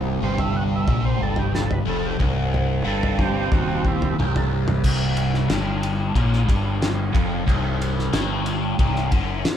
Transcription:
Already playing: C1 C2 C3
0.21 G1 G2 C5
0.38 E5, floor tom
0.56 F#5
0.76 E5
0.88 A#1 A#2, kick, floor tom
1.05 C5
1.20 G1 G2 A4
1.36 G4, floor tom
1.55 A4, snare
1.71 B4, floor tom
1.85 F1 F2
1.89 A4
2.06 G4
2.19 C1 C2, kick, floor tom
2.54 floor tom
2.84 G1 G2 A4
3.03 floor tom
3.19 G3 C4, kick, mid tom
3.23 G4
3.51 D#1 D#2 F#4, kick, floor tom
3.85 E4, kick
4.02 floor tom
4.19 C1 C2 G4, mid tom
4.36 A4, floor tom, mid tom
4.68 mid tom
4.84 C1 C2, kick, crash
5.17 ride
5.34 snare
5.50 G1 G2, snare, ride
5.83 ride
6.15 A#1 A#2, kick, ride
6.33 snare
6.47 G1 G2, kick, ride
6.82 snare, ride
7.13 F1 F2, kick, ride
7.46 C1 C2, kick, ride
7.82 ride
7.99 snare
8.12 G1 G2, snare, ride
8.46 ride
8.78 C1 C2, kick, ride
8.96 snare
9.12 F#1 F#2, kick, ride
9.45 snare, ride

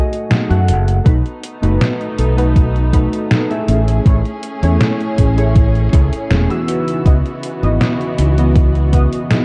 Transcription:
Already playing: A3 F#4 G#4 D#5
0.12 muted clean electric guitar stroke, closed hi-hat
0.30 A3 D#4 G#4 F#5, snare, closed hi-hat
0.49 F#2 A3 F#4 F#5, closed hi-hat
0.68 F#1 A5, closed hi-hat
0.87 muted clean electric guitar stroke, closed hi-hat
1.04 B1 A3 B3 D#4 F#4 B4, muted clean electric guitar stroke, kick, closed hi-hat
1.25 muted clean electric guitar stroke, closed hi-hat
1.43 closed hi-hat
1.62 F#1 A3 B3 D#4 F#4 B4, closed hi-hat
1.81 snare, closed hi-hat
2.01 closed hi-hat
2.18 B1 B3 D#4 A4, closed hi-hat
2.37 A3 D#4 F#4 B4, closed hi-hat
2.56 kick, closed hi-hat
2.76 closed hi-hat
2.92 A3 D#4 F#4 B4, muted clean electric guitar stroke, kick, closed hi-hat
3.12 muted clean electric guitar stroke, closed hi-hat
3.31 B3 D#4 A4, snare, closed hi-hat
3.50 A3 E4 G#4 E5, closed hi-hat
3.68 A1 A3 C#4 G#4, closed hi-hat
3.88 closed hi-hat
4.05 A1 A3 E4 G#4 C#5, kick, closed hi-hat
4.25 muted clean electric guitar stroke, closed hi-hat
4.43 closed hi-hat
4.62 E2 A3 C#4 E4 G#4 C#5, closed hi-hat
4.81 snare, closed hi-hat
5.00 closed hi-hat
5.18 A1 A3 C#4 G#4, kick, closed hi-hat
5.37 A3 E4 G#4 C#5, closed hi-hat
5.55 muted clean electric guitar stroke, kick, closed hi-hat
5.75 closed hi-hat
5.92 C#2 A3 E4 G#4 C#5, muted clean electric guitar stroke, kick, closed hi-hat
6.12 muted clean electric guitar stroke, muted fingered electric bass stroke, closed hi-hat
6.30 E1 A3 C#4 G#4, snare, closed hi-hat
6.49 E3 B3 F#4 E6, closed hi-hat
6.68 C#3 E3 B3 D#4 E4 F#4, closed hi-hat
6.88 closed hi-hat
7.05 C#2 B3 E4 F#4 D#5, kick, closed hi-hat
7.25 muted clean electric guitar stroke, closed hi-hat
7.43 closed hi-hat
7.62 G#1 E3 B3 D#4 E4 F#4 D#5, closed hi-hat
7.81 snare, closed hi-hat
8.01 closed hi-hat
8.18 C#2 B3 D#4 E4 F#4, closed hi-hat
8.38 E3 B3 F#4 D#5, closed hi-hat
8.55 muted clean electric guitar stroke, kick, closed hi-hat
8.75 closed hi-hat
8.92 E3 B3 F#4 D#5, muted clean electric guitar stroke, kick, closed hi-hat
9.12 muted clean electric guitar stroke, closed hi-hat
9.30 B3 D#4 E4 G#4, snare, closed hi-hat

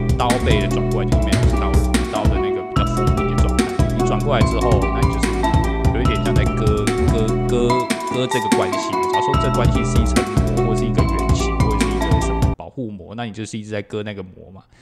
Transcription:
Already playing: G4
0.09 D1, kick, closed hi-hat
0.20 closed hi-hat
0.30 F#4, finger snap, snare, closed hi-hat
0.40 E2, closed hi-hat
0.50 E1 E4, kick, closed hi-hat
0.61 closed hi-hat
0.71 F#4, closed hi-hat
0.91 closed hi-hat
1.12 B1 E4, kick, closed hi-hat
1.22 closed hi-hat
1.32 B2 F#4, finger snap, snare, closed hi-hat
1.43 B1, kick, closed hi-hat
1.50 G4, closed hi-hat
1.57 closed hi-hat
1.74 B1, kick, open hi-hat
1.84 closed hi-hat
1.94 F#4, finger snap, snare, closed hi-hat
2.05 closed hi-hat
2.15 E4, closed hi-hat
2.25 B1, kick, closed hi-hat
2.35 F#4
2.76 E1 E4 E6, kick, closed hi-hat
2.87 closed hi-hat
2.97 F#4, closed hi-hat
3.07 E1, kick, closed hi-hat
3.17 E1 G4, closed hi-hat
3.38 B1, kick, closed hi-hat
3.49 closed hi-hat
3.59 F#4, finger snap, snare, closed hi-hat
3.69 closed hi-hat
3.79 E1 E4, kick, closed hi-hat
3.90 closed hi-hat
3.99 F#4, closed hi-hat
4.20 closed hi-hat
4.40 A1 E4 C6, kick, closed hi-hat
4.51 closed hi-hat
4.61 F#4, closed hi-hat
4.72 A1, kick, closed hi-hat
4.82 G4, closed hi-hat
5.02 A1 B5, kick, closed hi-hat
5.13 closed hi-hat
5.23 F#4, finger snap, snare, closed hi-hat
5.33 closed hi-hat
5.43 E4 A5, closed hi-hat
5.54 A1, kick, closed hi-hat
5.64 G4, closed hi-hat
5.85 A1, kick, closed hi-hat
6.05 E1 E4 E6, kick, closed hi-hat
6.15 closed hi-hat
6.26 F#4, closed hi-hat
6.36 E1, kick, closed hi-hat
6.46 E1 G4, closed hi-hat
6.67 D1, kick, closed hi-hat
6.77 closed hi-hat
6.87 F#4, finger snap, snare, closed hi-hat
6.98 E2, closed hi-hat
7.08 E1 E4, kick, closed hi-hat
7.18 closed hi-hat
7.28 F#4, closed hi-hat
7.49 closed hi-hat
7.69 E4 B5, closed hi-hat
7.80 closed hi-hat
7.90 F#4, finger snap, snare, closed hi-hat
8.00 closed hi-hat
8.07 G4, closed hi-hat
8.14 closed hi-hat
8.31 A5, open hi-hat
8.42 closed hi-hat
8.52 F#4, finger snap, snare, closed hi-hat
8.62 closed hi-hat
8.72 E4 C6, closed hi-hat
8.83 closed hi-hat
8.93 F#4 B5, closed hi-hat
9.03 closed hi-hat
9.13 A5, closed hi-hat
9.34 E1 E4 E6, kick, closed hi-hat
9.44 closed hi-hat
9.54 F#4, closed hi-hat
9.65 E1, kick, closed hi-hat
9.75 E1 G4, closed hi-hat
9.96 B1, kick, closed hi-hat
10.06 closed hi-hat
10.16 F#4, finger snap, snare, closed hi-hat
10.27 closed hi-hat
10.37 E1 E4, kick, closed hi-hat
10.47 closed hi-hat
10.57 F#4, closed hi-hat
10.78 closed hi-hat
10.98 A1 E4 C6, kick, closed hi-hat
11.09 closed hi-hat
11.19 F#4, closed hi-hat
11.29 A1, kick, closed hi-hat
11.39 G4, closed hi-hat
11.60 A1 B5, kick, closed hi-hat
11.71 closed hi-hat
11.81 F#4, finger snap, snare, closed hi-hat
11.91 closed hi-hat
12.01 E4 A5, closed hi-hat
12.11 A1, kick, closed hi-hat
12.22 G4, closed hi-hat
12.42 A1, kick, closed hi-hat

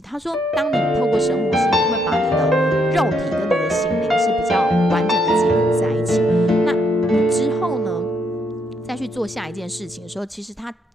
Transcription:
0.34 D5
0.53 D#5
0.73 D3 C4 F4 A4 F5
1.13 C4 F4 A4
1.52 A#3 D4 A4 C5 G5
1.72 D4 A4 C5 A5
2.12 C4 G4 A#4 F5
2.31 D#3 D5
2.52 C5
2.71 C4 G4 A#4
3.11 C#4 F4 C5 D#5
3.31 F4 C5 D#5
3.51 C#5
3.70 A4 C5 D#5
3.90 A#3
4.10 F5
4.49 D4 A4 C5 G5
4.70 F3
4.90 D4 A4 C5
5.09 A5
5.28 A3 D4 F4 A#5
5.49 A#2
6.08 A3 D4 F4
6.28 F3
6.48 A3 D4 F4
7.03 A#2
7.09 A3
7.13 D4
7.18 F4

